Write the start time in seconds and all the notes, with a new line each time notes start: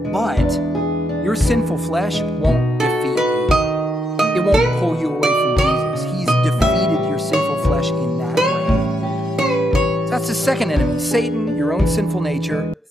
Already playing: E2 E3 D4 G#4
0.05 G#3
0.37 E2 D4, kick
0.75 G#4
1.09 D4
1.41 kick
1.45 E3
2.13 G#3
2.45 B2, kick
2.49 D#4
2.80 F#4 A4
3.15 D#4 B4
3.49 D#3 D#5, kick
4.19 A3 D#5
4.52 B2 D#4 B4, kick
4.88 F#4
5.22 D#4 D5
5.55 D#3 D#5, kick
5.93 C#3
6.25 B2 D#5
6.58 A2 E3 G3 C#4 G4 E5, kick
6.94 G4
7.30 C#4 C#5
7.63 E3, kick
8.35 G3 C#5
8.67 A2 C#4, kick
9.03 G4
9.38 C#4 B4
9.71 E3, kick
9.75 C#5
10.42 G3
10.74 E2 D4, kick
11.11 G#4
11.47 D4
11.79 E3, kick
12.50 G#3